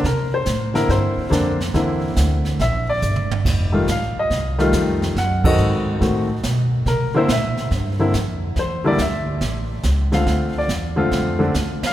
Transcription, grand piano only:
X:1
M:4/4
L:1/8
Q:"Swing" 1/4=141
K:Cmix
V:1 name="Grand piano"
B c2 B c3 z | z4 e d2 z | z2 f _e2 z3 | ^f ^d2 z4 z |
B c e2 z4 | c d e2 z3 ^e- | ^e d z4 z f |]
V:2 name="Grand piano"
z3 [D,B,CE]3 [D,B,CD] z | [D,B,CE]4- [D,B,CE] z3 | z [_E,G,A,F] z3 [E,G,A,F]3 | z [^D,C^FA]3 [D,A,CF] z3 |
z [D,B,CE] z3 [D,B,CE] z2 | z [D,G,B,E] z4 z [D,A,C^E]- | [D,A,C^E]2 z [D,A,CF]2 [D,A,CD] z2 |]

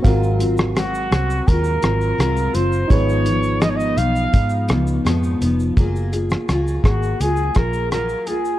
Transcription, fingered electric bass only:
X:1
M:4/4
L:1/8
Q:1/4=84
K:F#
V:1 name="Fingered electric bass" clef=bass
G,,,3 ^B,,, D,, G,,, B,,, F,,, | G,,,3 B,,, G,, C,, E,, E,,, | F,,,2 C,, G,,, C,, A,,,2 z |]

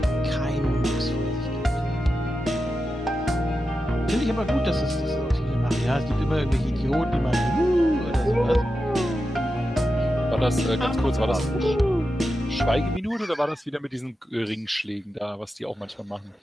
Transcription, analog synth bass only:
X:1
M:4/4
L:1/16
Q:1/4=74
K:Bbdor
V:1 name="Analog synth bass" clef=bass
B,,,3 B,,,4- B,,, B,,,8 | B,,,3 B,,,3 C,,4 B,,,4 A,,,2 | B,,,3 B,,,4- B,,, B,,,8 | B,,,3 B,,,3 C,,4 B,,,4 A,,,2 |]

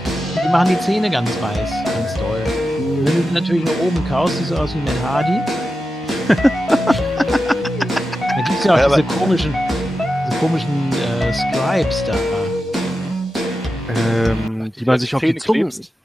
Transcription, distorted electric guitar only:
X:1
M:4/4
L:1/8
Q:1/4=99
K:F#
V:1 name="Distorted electric guitar" clef=bass
[F,,C,F,] [F,,C,] [A,,E,A,]2 [F,,C,F,] [C,G,C] [F,,C,] [B,,F,B,] | [D,A,D] [F,,C,] [F,,C,F,] z [B,,F,B,] [F,,C,F,] [F,,C,] [G,,D,G,] | [B,,F,B,] [B,,F,] [D,A,D]2 [B,,F,B,] [F,CF] [B,,F,] [=E,B,=E] | [G,DG] [B,,F,] [B,,F,B,] z [=E,B,=E] [B,,F,B,] [B,,F,] [C,G,C] |
[F,,C,F,] [F,,C,] [A,,E,A,]2 [F,,C,F,] [C,G,C] [F,,C,] [B,,F,B,] | [D,A,D] [F,,C,] [F,,C,F,] z [B,,F,B,] [F,,C,F,] [F,,C,] [G,,D,G,] |]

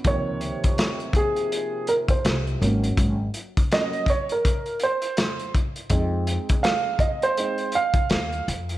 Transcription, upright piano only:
X:1
M:4/4
L:1/16
Q:"Swing 16ths" 1/4=82
K:Db
V:1 name="Upright piano"
d6 A4 B c2 z3 | z4 e2 d B3 c4 z2 | z4 f2 e c3 f4 z2 |]
V:2 name="Upright piano"
[C,E,F,B,]12- [C,E,F,B,]2 [G,B,D]2 | z4 [G,B,D]2 z8 z2 | [A,CE]8 [A,CE]2 z6 |]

